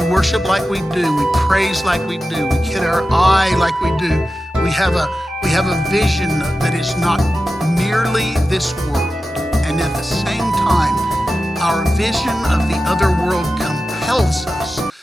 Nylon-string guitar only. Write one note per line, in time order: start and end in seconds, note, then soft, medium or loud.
0.00 0.14 E3 medium
0.00 0.26 D4 medium
0.00 0.26 G#4 medium
0.00 0.26 B4 medium
0.32 0.56 D4 medium
0.32 0.56 G#4 medium
0.32 0.57 B4 medium
0.59 1.14 C4 medium
0.59 1.14 G4 medium
0.59 1.14 B4 medium
0.76 1.31 A3 soft
1.18 1.43 C4 medium
1.18 1.43 G4 medium
1.18 1.43 B4 medium
1.34 1.90 E3 soft
1.49 1.88 C4 medium
1.49 1.88 G4 medium
1.49 1.89 B4 medium
1.93 2.48 A3 medium
1.93 2.20 C4 medium
1.93 2.20 G4 medium
1.93 2.21 B4 medium
2.34 2.60 C4 medium
2.34 2.60 G4 medium
2.34 2.60 B4 medium
2.51 3.07 E3 medium
2.67 2.91 C4 medium
2.67 2.91 G4 medium
2.67 2.91 B4 medium
2.93 3.04 C4 medium
2.93 3.04 G4 medium
2.93 3.04 B4 medium
3.10 3.19 E4 medium
3.10 3.19 G4 medium
3.10 3.19 A4 medium
3.25 3.34 E4 medium
3.25 3.34 G4 medium
3.25 3.34 A4 medium
3.52 3.62 E4 medium
3.52 3.62 G4 medium
3.52 3.62 A4 medium
3.84 3.93 E4 medium
3.84 3.93 G4 medium
3.84 3.93 A4 medium
4.10 4.20 E4 medium
4.10 4.20 G4 medium
4.10 4.20 A4 medium
4.55 4.65 E4 medium
4.55 4.65 G4 medium
4.55 4.65 A4 medium
4.85 4.95 E4 medium
4.85 4.95 G4 medium
4.85 4.95 A4 loud
5.44 5.99 E3 medium
5.86 6.11 G3 medium
5.86 6.11 D4 medium
5.86 6.12 F#4 medium
6.03 6.58 B2 medium
6.18 6.56 G3 medium
6.18 6.57 D4 medium
6.61 7.16 E3 medium
6.61 7.00 G3 medium
6.61 7.00 D4 medium
6.61 7.01 F#4 medium
7.02 7.28 G3 medium
7.02 7.28 D4 medium
7.02 7.28 F#4 medium
7.19 7.75 B2 medium
7.35 7.73 G3 medium
7.35 7.73 D4 medium
7.35 7.74 F#4 medium
7.78 8.33 B2 medium
7.78 8.17 A3 medium
7.78 8.17 D4 medium
7.78 8.17 F4 medium
8.20 8.45 A3 medium
8.20 8.45 D4 medium
8.20 8.45 F4 medium
8.36 8.91 B2 medium
8.52 8.90 A3 medium
8.52 8.90 D4 medium
8.52 8.90 F4 medium
8.94 9.50 E3 medium
8.94 9.33 C4 medium
8.94 9.34 D4 medium
8.94 9.34 G#4 medium
9.36 9.62 C4 medium
9.36 9.62 D4 medium
9.36 9.62 G#4 medium
9.68 10.07 C4 medium
9.68 10.07 D4 medium
9.68 10.07 G#4 medium
10.11 10.67 A2 medium
10.11 10.38 G3 medium
10.11 10.39 C4 medium
10.11 10.39 E4 medium
10.53 10.78 G3 medium
10.53 10.79 C4 medium
10.53 10.79 E4 medium
10.70 11.25 E3 medium
10.85 11.24 G3 medium
10.85 11.24 C4 medium
10.85 11.24 E4 medium
11.28 11.83 A2 medium
11.28 11.55 G3 medium
11.28 11.56 C4 medium
11.28 11.56 E4 medium
11.70 11.95 G3 medium
11.70 11.95 C4 medium
11.70 11.95 E4 medium
11.86 12.41 E3 medium
12.02 12.40 G3 medium
12.02 12.40 C4 medium
12.02 12.41 E4 medium
12.44 13.00 D3 medium
12.44 12.71 F#3 medium
12.44 12.72 C4 medium
12.44 12.72 D#4 medium
12.86 13.11 F#3 medium
12.86 13.12 C4 medium
12.86 13.12 D#4 medium
13.02 13.58 A2 medium
13.18 13.56 F#3 medium
13.18 13.57 C4 medium
13.18 13.57 D#4 medium
13.61 14.16 D3 medium
13.61 14.00 F#3 medium
13.61 14.00 C4 medium
13.61 14.00 D#4 medium
14.03 14.28 F#3 medium
14.03 14.28 C4 medium
14.03 14.28 D#4 medium
14.19 14.75 A2 medium
14.35 14.73 F#3 medium
14.35 14.73 C4 medium
14.35 14.74 D#4 medium
14.77 14.90 G2 medium
14.77 14.90 F#3 medium
14.77 14.90 B3 medium
14.77 14.90 D4 medium